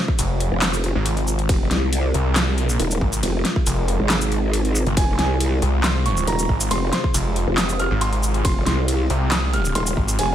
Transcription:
Already playing: C3 G#3 F4 C5
0.08 kick
0.19 F1, closed hi-hat, ride, shaker
0.40 closed hi-hat
0.52 F1
0.62 snare, clap, closed hi-hat, ride, shaker
0.73 shaker
0.84 closed hi-hat
0.95 G#1
1.06 closed hi-hat, ride
1.17 closed hi-hat
1.27 shaker
1.39 closed hi-hat
1.49 F1 A#4, kick, closed hi-hat, ride
1.71 C2, snare, closed hi-hat
1.93 closed hi-hat, ride
2.14 C2, closed hi-hat
2.36 snare, clap, closed hi-hat, ride, shaker
2.58 B1, closed hi-hat
2.69 shaker
2.80 D#1, closed hi-hat, ride
2.91 closed hi-hat, shaker
3.01 G#1, kick
3.13 closed hi-hat, shaker
3.23 F1, closed hi-hat, ride
3.45 snare, closed hi-hat
3.56 kick
3.67 F1, closed hi-hat, ride, shaker
3.88 closed hi-hat
4.00 G#1
4.10 snare, clap, closed hi-hat, ride, shaker
4.21 shaker
4.32 closed hi-hat
4.53 closed hi-hat, ride
4.65 closed hi-hat
4.75 shaker
4.87 G1, closed hi-hat
4.97 F1 C5 G#5, kick, closed hi-hat, ride
5.19 C2 G#5, snare, closed hi-hat
5.40 closed hi-hat, ride
5.62 C2, closed hi-hat
5.84 C6, snare, clap, closed hi-hat, ride, shaker
6.06 C#6, closed hi-hat
6.17 shaker
6.27 D#1 A#5, closed hi-hat, ride
6.39 closed hi-hat, shaker
6.49 G#1, kick
6.61 closed hi-hat, shaker
6.71 F1 C6, closed hi-hat, ride
6.93 C6, snare, closed hi-hat
7.04 kick
7.14 F1, closed hi-hat, ride, shaker
7.36 closed hi-hat
7.47 F1
7.58 D#6, snare, clap, closed hi-hat, ride, shaker
7.69 shaker
7.79 F6, closed hi-hat
7.91 G#1
8.01 C6, closed hi-hat, ride
8.13 closed hi-hat
8.23 shaker
8.34 closed hi-hat
8.45 F1 G4 C6, kick, closed hi-hat, ride
8.66 C2 C6, snare, closed hi-hat
8.88 closed hi-hat, ride
9.10 C2, closed hi-hat
9.32 D#6, snare, clap, closed hi-hat, ride, shaker
9.53 F6, closed hi-hat
9.65 shaker
9.75 D#1 C6, closed hi-hat, ride
9.87 closed hi-hat, shaker
9.97 G#1, kick
10.08 closed hi-hat, shaker
10.19 F1 G#5, closed hi-hat, ride

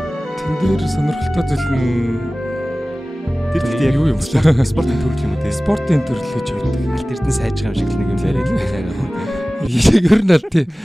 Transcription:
Already playing: D3 E3 G3 A3 B3 D4 F#4 G4 A4 F#5
0.08 C#5
0.25 B4
0.47 muted fingered electric bass stroke
0.62 F#1 A3 C#4 D4 F#4 G4
0.76 F5
0.81 F#5
1.21 E1
1.40 F#1
1.57 F5
1.74 G1 F3 A#3 C4 F4 G4 E5
1.84 A4
2.32 C5
3.24 F1 D5
3.62 A#3 C4 E4 F4 A4
3.72 A#4
3.84 A1
4.02 G1
4.39 F1
4.60 G1
4.75 D2 C3 D3 F3 A3 C4 F4 G4 E5
5.35 C5
6.10 B4
6.48 muted fingered electric bass stroke
6.63 C2 B3 C4 E4 F4 A4
6.85 A4
7.02 G4
7.22 B1
7.39 G1
7.75 A#1 C#3 G#3 A#3 C4 C#4 D#4 F4 G4
8.34 C5
9.09 A#4
9.27 C#5
9.48 muted fingered electric bass stroke
9.62 G#3 C4 C#4 C5

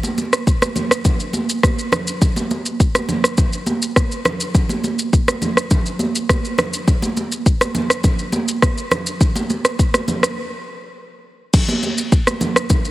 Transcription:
0.03 high conga, shaker
0.18 high conga, shaker
0.33 cross-stick, shaker
0.47 kick, shaker
0.62 cross-stick, high conga, shaker
0.76 high conga, low conga, shaker
0.91 cross-stick, shaker
1.05 kick, low conga, shaker
1.20 shaker
1.33 high conga, shaker
1.49 shaker
1.63 kick, cross-stick, high conga, shaker
1.79 shaker
1.92 cross-stick, low conga, shaker
2.07 shaker
2.22 kick, low conga, shaker
2.36 high conga, shaker
2.51 high conga, shaker
2.66 shaker
2.80 kick, shaker
2.95 cross-stick, high conga, shaker
3.09 high conga, low conga, shaker
3.24 cross-stick, shaker
3.37 kick, low conga, shaker
3.53 shaker
3.66 high conga, shaker
3.82 shaker
3.96 kick, cross-stick, high conga, shaker
4.12 shaker
4.25 cross-stick, low conga, shaker
4.41 shaker
4.55 kick, low conga, shaker
4.69 high conga, shaker
4.84 high conga, shaker
4.99 shaker
5.13 kick, shaker
5.28 cross-stick, high conga, shaker
5.42 high conga, low conga, shaker
5.57 cross-stick, shaker
5.71 kick, low conga, shaker
5.86 shaker
5.99 high conga, shaker
6.15 shaker
6.29 kick, cross-stick, high conga, shaker
6.45 shaker
6.58 cross-stick, low conga, shaker
6.73 shaker
6.88 kick, low conga, shaker
7.02 high conga, shaker
7.17 high conga, shaker
7.32 shaker
7.46 kick, shaker
7.61 cross-stick, high conga, shaker
7.75 high conga, low conga, shaker
7.90 cross-stick, shaker
8.04 kick, low conga, shaker
8.19 shaker
8.32 high conga, shaker
8.48 shaker
8.62 kick, cross-stick, high conga, shaker
8.78 shaker
8.91 cross-stick, low conga, shaker
9.07 shaker
9.21 kick, low conga, shaker
9.36 high conga, shaker
9.50 high conga, shaker
9.65 cross-stick, shaker
9.79 kick, shaker
9.94 cross-stick, high conga, shaker
10.08 high conga, low conga, shaker
10.23 cross-stick, shaker
11.54 kick, crash, low conga, shaker
11.68 high conga, shaker
11.83 high conga, shaker
11.98 shaker
12.12 kick, shaker
12.27 cross-stick, high conga, shaker
12.41 high conga, low conga, shaker
12.56 cross-stick, shaker
12.70 kick, low conga, shaker
12.85 shaker

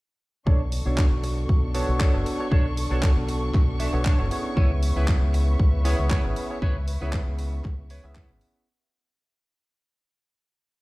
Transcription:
0.46 B1 D4 A4 C#5 C#6, kick
0.72 muted clean electric guitar stroke, open hi-hat
0.85 B1 B3 D4 F#4 A4 C#5 C#6
0.98 kick, clap
1.12 B1
1.23 muted clean electric guitar stroke, open hi-hat
1.37 muted clean electric guitar stroke
1.49 B1, kick
1.74 B3 D4 F#4 A4 C#5, open hi-hat
1.89 B1
2.00 D4 A4 C#5, kick, clap
2.13 F#1 B3 D4 F#4 A4 C#5
2.26 muted clean electric guitar stroke, open hi-hat
2.39 B3 D4 F#4 A4 C#5, muted clean electric guitar stroke
2.51 B1 D4 A4 C#5, kick
2.77 muted clean electric guitar stroke, open hi-hat
2.90 B1 B3 D4 F#4 A4 C#5
3.03 kick, clap
3.17 B1
3.28 muted clean electric guitar stroke, open hi-hat
3.42 muted clean electric guitar stroke
3.54 B1, kick, clap
3.79 D4 A4 E5, open hi-hat
3.93 B1 B3 D4 F#4 A4 C#5
4.05 D4 A4 C#5, kick, clap
4.19 F#1 B3 D4 F#4 A4 C#5
4.30 B3 C#4 E4 G#4 C#5, muted clean electric guitar stroke, open hi-hat
4.45 muted clean electric guitar stroke
4.56 C#2 E4 B4 C#5 E5, kick
4.83 muted clean electric guitar stroke, open hi-hat
4.96 C#2 B3 C#4 E4 G#4 B4 C#5 E5
5.08 kick, clap
5.22 C#2
5.34 muted clean electric guitar stroke, open hi-hat
5.48 muted clean electric guitar stroke
5.59 C#2, kick
5.84 B3 C#4 E4 G#4 B4 C#5, open hi-hat
5.99 C#2
6.10 E4 B4 C#5, kick, clap
6.24 G#1 B3 C#4 E4 G#4 C#5
6.36 muted clean electric guitar stroke, open hi-hat
6.50 B3 C#4 E4 G#4 C#5, muted clean electric guitar stroke
6.62 C#2 E4 B4 C#5, kick
6.88 muted clean electric guitar stroke, open hi-hat
7.01 C#2 B3 C#4 E4 G#4 B4 C#5 E5
7.13 kick, clap
7.27 C#2
7.39 muted clean electric guitar stroke, open hi-hat
7.53 muted clean electric guitar stroke
7.64 C#2, kick, clap
7.90 E4 B4 C#5, open hi-hat
8.04 C#2 B3 C#4 E4 G#4 E5
8.15 E4 B4 C#5, kick, clap
8.30 G#1
8.41 muted clean electric guitar stroke, open hi-hat
8.56 muted clean electric guitar stroke

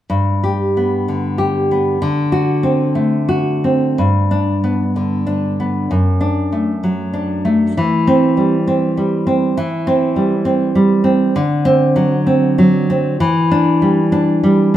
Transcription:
0.10 G2
0.43 G4
0.77 B3
1.08 D3
1.38 G4
1.71 B3
2.02 D3
2.32 F#4
2.63 C4
2.95 A3
3.29 F#4
3.64 C4
3.98 G2
4.31 D4
4.64 B3
4.96 D3
5.27 D4
5.60 B3
5.91 F#2
6.21 D4
6.52 A3
6.83 F#3
7.13 D4
7.45 A3
7.77 E3
8.07 C4
8.37 G3
8.67 C4
8.97 G3
9.27 C4
9.57 E3
9.87 C4
10.16 G3
10.45 C4
10.75 G3
11.04 C4
11.36 D3
11.65 C4
11.96 F#3
12.27 C4
12.58 F#3
12.90 C4
13.20 E3
13.51 D4
13.82 G3
14.12 D4
14.43 G3

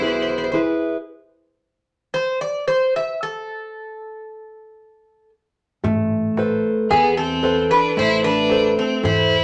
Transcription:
Already playing: B1 B2 E4
0.01 E4 G#4 B4
0.07 C5
0.12 C5
0.22 C5
0.29 C5
0.38 C5
0.44 C5
0.52 E4 G#4 B4 C5
2.14 C5
2.41 D5
2.68 C5
2.96 E5
3.23 A4
5.84 A1 A3, darbuka dum
6.37 A4 B4 C5, darbuka tek
6.90 E2 E3 B3 G#4, darbuka tek
7.17 C4 A4
7.43 A4 B4 C5, darbuka tek
7.70 D4 B4
7.97 A1 A3 E4 C5, darbuka tek
8.22 D4 B4, darbuka tek
8.49 A4 C5, darbuka tek
8.77 C4 A4, darbuka tek
9.03 E2 E3 E4 C5, darbuka dum
9.30 darbuka tek

